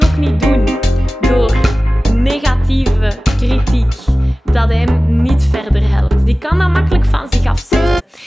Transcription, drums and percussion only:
0.01 kick, cross-stick, closed hi-hat
0.26 high bongo
0.42 closed hi-hat, low bongo
0.67 closed hi-hat
0.83 closed hi-hat
1.08 closed hi-hat
1.24 closed hi-hat, high bongo
1.49 closed hi-hat
1.64 kick, cross-stick, closed hi-hat, high bongo
2.05 closed hi-hat, low bongo
2.30 closed hi-hat, high bongo
2.45 closed hi-hat
2.86 closed hi-hat, high bongo
3.11 closed hi-hat
3.26 kick, cross-stick, closed hi-hat
3.51 high bongo
3.67 closed hi-hat, low bongo
3.92 closed hi-hat
4.48 high bongo
4.88 high bongo
5.29 low bongo
5.54 high bongo
6.11 high bongo
6.76 high bongo
6.92 low bongo
7.32 closed hi-hat
7.58 closed hi-hat
7.73 closed hi-hat, high bongo
7.98 closed hi-hat

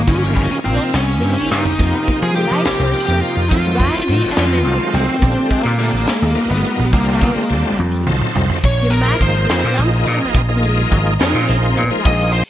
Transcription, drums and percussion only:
0.07 kick, closed hi-hat
0.36 kick, closed hi-hat
0.65 closed hi-hat
0.94 snare, closed hi-hat
1.23 closed hi-hat
1.52 snare
1.65 floor tom
1.79 kick, closed hi-hat
2.08 kick, closed hi-hat
2.37 closed hi-hat
2.65 snare, closed hi-hat
2.94 closed hi-hat
3.23 closed hi-hat
3.51 kick, closed hi-hat
3.79 kick, closed hi-hat
4.08 closed hi-hat
4.37 snare, closed hi-hat
4.65 closed hi-hat
4.94 closed hi-hat
5.22 kick, closed hi-hat
5.51 kick, closed hi-hat
5.79 closed hi-hat
6.07 snare, closed hi-hat
6.36 closed hi-hat
6.65 closed hi-hat
6.93 kick, closed hi-hat
7.21 kick, closed hi-hat
7.50 closed hi-hat
7.79 high tom
8.07 mid tom
8.21 mid tom
8.36 floor tom
8.50 floor tom
8.64 kick, crash
8.93 closed hi-hat
9.21 kick, closed hi-hat
9.49 snare, closed hi-hat
9.79 closed hi-hat
10.06 closed hi-hat
10.34 kick, closed hi-hat
10.63 closed hi-hat
10.92 kick, closed hi-hat
11.20 snare, closed hi-hat
11.48 closed hi-hat
11.77 closed hi-hat
12.05 kick, closed hi-hat
12.34 closed hi-hat

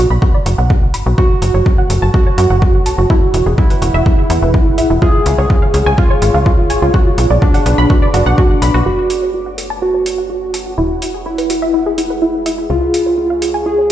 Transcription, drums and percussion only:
0.22 kick
0.46 open hi-hat
0.70 kick
0.94 open hi-hat
1.18 kick
1.42 open hi-hat
1.66 kick
1.90 open hi-hat
2.14 kick
2.38 open hi-hat
2.62 kick
2.86 open hi-hat
3.10 kick
3.34 open hi-hat
3.58 kick
3.70 open hi-hat
3.82 open hi-hat
4.06 kick
4.30 open hi-hat
4.54 kick
4.78 open hi-hat
5.02 kick
5.26 open hi-hat
5.50 kick
5.74 open hi-hat
5.98 kick
6.22 open hi-hat
6.46 kick
6.70 open hi-hat
6.94 kick
7.18 open hi-hat
7.42 kick
7.54 open hi-hat
7.66 open hi-hat
7.90 kick
8.14 open hi-hat
8.38 kick
8.62 open hi-hat
9.10 open hi-hat
9.58 open hi-hat
10.06 open hi-hat
10.54 open hi-hat
11.02 open hi-hat
11.38 open hi-hat
11.50 open hi-hat
11.98 open hi-hat
12.46 open hi-hat
12.94 open hi-hat
13.42 open hi-hat

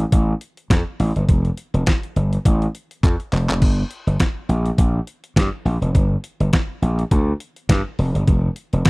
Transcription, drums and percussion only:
0.00 closed hi-hat
0.12 kick, closed hi-hat
0.41 closed hi-hat
0.57 closed hi-hat
0.70 kick, snare, closed hi-hat
1.00 open hi-hat
1.16 closed hi-hat
1.29 kick, closed hi-hat
1.45 closed hi-hat
1.57 closed hi-hat
1.74 closed hi-hat
1.86 kick, snare, closed hi-hat
2.03 closed hi-hat
2.16 closed hi-hat
2.33 closed hi-hat
2.45 kick, closed hi-hat
2.62 closed hi-hat
2.75 closed hi-hat
2.91 closed hi-hat
3.03 kick, clap, closed hi-hat
3.20 closed hi-hat
3.33 clap, open hi-hat
3.50 clap, closed hi-hat
3.62 kick, crash
3.91 closed hi-hat
4.07 closed hi-hat
4.20 kick, snare, closed hi-hat
4.49 closed hi-hat
4.66 closed hi-hat
4.78 kick, closed hi-hat
5.07 closed hi-hat
5.24 closed hi-hat
5.36 kick, snare, closed hi-hat
5.66 open hi-hat
5.82 closed hi-hat
5.95 kick, closed hi-hat
6.24 closed hi-hat
6.40 closed hi-hat
6.53 kick, snare, closed hi-hat
6.83 closed hi-hat
6.99 closed hi-hat
7.11 kick, closed hi-hat
7.40 closed hi-hat
7.56 closed hi-hat
7.69 kick, snare, closed hi-hat
7.99 open hi-hat
8.15 closed hi-hat
8.27 kick, closed hi-hat
8.56 closed hi-hat
8.73 closed hi-hat
8.85 kick, snare, closed hi-hat

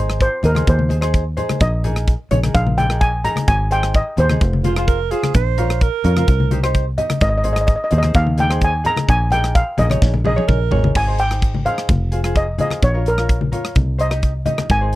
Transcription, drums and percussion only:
0.10 cross-stick, closed hi-hat
0.21 kick, closed hi-hat
0.43 closed hi-hat, low conga
0.55 cross-stick, closed hi-hat, high conga
0.67 kick, closed hi-hat
0.79 high conga
0.90 closed hi-hat, high conga
1.02 cross-stick, closed hi-hat
1.14 kick, closed hi-hat
1.37 closed hi-hat, low conga
1.49 cross-stick, closed hi-hat, high conga
1.60 kick, closed hi-hat
1.84 closed hi-hat, low conga
1.96 cross-stick, closed hi-hat
2.07 kick, closed hi-hat
2.31 closed hi-hat, high conga, low conga
2.43 cross-stick, closed hi-hat, high conga
2.55 kick, closed hi-hat
2.67 high conga
2.78 closed hi-hat, high conga, low conga
2.90 cross-stick, closed hi-hat
3.01 kick, closed hi-hat
3.24 closed hi-hat, low conga
3.36 cross-stick, closed hi-hat, high conga
3.48 kick, closed hi-hat
3.71 closed hi-hat
3.83 cross-stick, closed hi-hat
3.94 kick, closed hi-hat
4.17 closed hi-hat, low conga
4.29 cross-stick, closed hi-hat, high conga
4.41 kick, closed hi-hat
4.53 high conga
4.64 closed hi-hat, high conga
4.76 cross-stick, closed hi-hat
4.88 kick, closed hi-hat
5.11 closed hi-hat
5.23 cross-stick, closed hi-hat, high conga
5.34 kick, closed hi-hat
5.58 closed hi-hat, low conga
5.70 cross-stick, closed hi-hat
5.81 kick, closed hi-hat
6.04 closed hi-hat, low conga
6.17 cross-stick, closed hi-hat, high conga
6.28 kick, closed hi-hat
6.40 high conga
6.51 closed hi-hat, high conga
6.64 cross-stick, closed hi-hat
6.74 kick, closed hi-hat
6.98 closed hi-hat, low conga
7.10 cross-stick, closed hi-hat, high conga
7.21 kick, closed hi-hat
7.44 closed hi-hat, low conga
7.56 cross-stick, closed hi-hat
7.67 kick, closed hi-hat
7.91 closed hi-hat, low conga
8.03 cross-stick, closed hi-hat, high conga
8.14 kick, closed hi-hat
8.27 high conga
8.38 closed hi-hat, high conga
8.51 cross-stick, closed hi-hat
8.61 kick, closed hi-hat
8.85 closed hi-hat, low conga
8.97 cross-stick, closed hi-hat, high conga
9.09 kick, closed hi-hat
9.30 closed hi-hat, low conga
9.44 cross-stick, closed hi-hat
9.55 kick, closed hi-hat
9.78 closed hi-hat, high conga, low conga
9.90 cross-stick, closed hi-hat, high conga
10.02 kick, snare
10.14 high conga
10.24 high tom, high conga, low conga
10.38 high tom
10.48 kick, mid tom
10.71 floor tom, low conga
10.84 floor tom, high conga
10.95 kick, crash
11.18 closed hi-hat
11.31 cross-stick, closed hi-hat
11.42 kick, closed hi-hat
11.54 high conga
11.66 closed hi-hat, low conga
11.78 cross-stick, closed hi-hat
11.89 kick, closed hi-hat, high conga
12.12 closed hi-hat
12.24 cross-stick, closed hi-hat
12.35 kick, closed hi-hat
12.58 closed hi-hat, high conga, low conga
12.70 cross-stick, closed hi-hat, high conga
12.82 kick, closed hi-hat
13.06 closed hi-hat
13.18 cross-stick, closed hi-hat
13.29 kick, closed hi-hat
13.41 high conga
13.52 closed hi-hat, low conga
13.65 cross-stick, closed hi-hat
13.75 kick, closed hi-hat, high conga
13.99 closed hi-hat
14.11 cross-stick, closed hi-hat
14.23 kick, closed hi-hat
14.46 closed hi-hat, high conga, low conga
14.58 cross-stick, closed hi-hat, high conga
14.69 kick, closed hi-hat

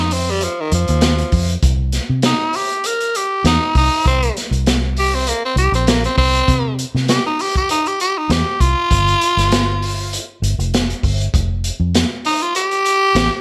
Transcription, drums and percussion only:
0.11 open hi-hat
0.41 closed hi-hat
0.72 closed hi-hat
0.88 closed hi-hat
1.01 snare, closed hi-hat
1.18 closed hi-hat
1.32 kick, open hi-hat
1.49 closed hi-hat
1.63 kick, closed hi-hat
1.92 snare, closed hi-hat
2.22 snare, closed hi-hat
2.53 open hi-hat
2.70 closed hi-hat
2.84 closed hi-hat
3.01 closed hi-hat
3.15 closed hi-hat
3.45 snare, closed hi-hat
3.75 kick, open hi-hat
4.06 kick, closed hi-hat
4.22 closed hi-hat
4.37 snare, closed hi-hat
4.53 closed hi-hat
4.66 snare, closed hi-hat
4.97 open hi-hat
5.27 closed hi-hat
5.57 closed hi-hat
5.74 closed hi-hat
5.87 snare, closed hi-hat
6.04 closed hi-hat
6.18 kick, open hi-hat
6.35 closed hi-hat
6.48 kick, closed hi-hat
6.79 closed hi-hat
6.96 snare
7.08 snare, closed hi-hat
7.39 open hi-hat
7.56 kick, closed hi-hat
7.69 closed hi-hat
7.86 closed hi-hat
8.00 closed hi-hat
8.30 snare, closed hi-hat
8.60 kick, closed hi-hat
8.91 kick, closed hi-hat
9.08 closed hi-hat
9.21 closed hi-hat
9.38 snare, closed hi-hat
9.52 snare, closed hi-hat
9.82 open hi-hat
10.13 closed hi-hat
10.44 closed hi-hat
10.60 closed hi-hat
10.74 snare, closed hi-hat
10.90 closed hi-hat
11.03 kick, open hi-hat
11.21 closed hi-hat
11.34 kick, closed hi-hat
11.64 closed hi-hat
11.95 snare, closed hi-hat
12.25 open hi-hat
12.41 closed hi-hat
12.55 closed hi-hat
12.71 closed hi-hat
12.85 closed hi-hat
13.16 snare, closed hi-hat

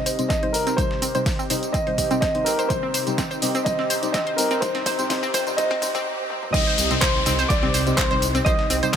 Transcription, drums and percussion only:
0.06 closed hi-hat, open hi-hat, tambourine
0.19 closed hi-hat, tambourine
0.30 kick, snare, closed hi-hat, tambourine
0.43 closed hi-hat
0.54 closed hi-hat, open hi-hat, tambourine
0.67 snare, closed hi-hat, tambourine
0.78 kick, closed hi-hat, tambourine
0.91 snare
1.02 closed hi-hat, open hi-hat, tambourine
1.15 closed hi-hat, tambourine
1.26 kick, snare, closed hi-hat, open hi-hat, tambourine
1.39 tambourine
1.50 closed hi-hat, open hi-hat, tambourine
1.63 closed hi-hat, tambourine
1.74 kick, closed hi-hat, tambourine
1.87 closed hi-hat
1.98 kick, closed hi-hat, open hi-hat, tambourine
2.11 closed hi-hat, tambourine
2.22 kick, snare, closed hi-hat, tambourine
2.35 closed hi-hat
2.46 closed hi-hat, open hi-hat, tambourine
2.59 closed hi-hat, tambourine
2.70 kick, closed hi-hat, tambourine
2.94 closed hi-hat, open hi-hat, tambourine
3.07 closed hi-hat, tambourine
3.18 kick, snare, closed hi-hat, tambourine
3.31 closed hi-hat, tambourine
3.42 closed hi-hat, open hi-hat, tambourine
3.55 closed hi-hat, tambourine
3.66 kick, closed hi-hat, tambourine
3.79 snare
3.90 closed hi-hat, open hi-hat, tambourine
4.03 closed hi-hat, tambourine
4.14 kick, snare, closed hi-hat, tambourine
4.27 closed hi-hat
4.38 closed hi-hat, open hi-hat, tambourine
4.51 snare, closed hi-hat, tambourine
4.62 kick, closed hi-hat, tambourine
4.75 snare, closed hi-hat
4.86 kick, closed hi-hat, open hi-hat, tambourine
4.99 closed hi-hat, tambourine
5.10 kick, snare, closed hi-hat, open hi-hat, tambourine
5.23 tambourine
5.34 kick, closed hi-hat, open hi-hat, tambourine
5.47 closed hi-hat, tambourine
5.58 kick, closed hi-hat, tambourine
5.71 kick, closed hi-hat
5.82 kick, closed hi-hat, open hi-hat, tambourine
5.95 kick, closed hi-hat, tambourine
6.30 high tom
6.43 mid tom
6.54 kick, closed hi-hat, crash, tambourine
6.78 closed hi-hat, open hi-hat, tambourine
6.91 closed hi-hat, tambourine
7.02 kick, snare, clap, closed hi-hat, tambourine
7.15 closed hi-hat
7.26 closed hi-hat, open hi-hat, tambourine
7.39 closed hi-hat, tambourine
7.50 kick, closed hi-hat, tambourine
7.63 snare
7.74 closed hi-hat, open hi-hat, tambourine
7.87 closed hi-hat, tambourine
7.98 kick, snare, clap, closed hi-hat, tambourine
8.11 closed hi-hat
8.22 closed hi-hat, open hi-hat, tambourine
8.35 snare, closed hi-hat, tambourine
8.46 kick, closed hi-hat, tambourine
8.59 snare
8.70 closed hi-hat, open hi-hat, tambourine
8.83 closed hi-hat, tambourine

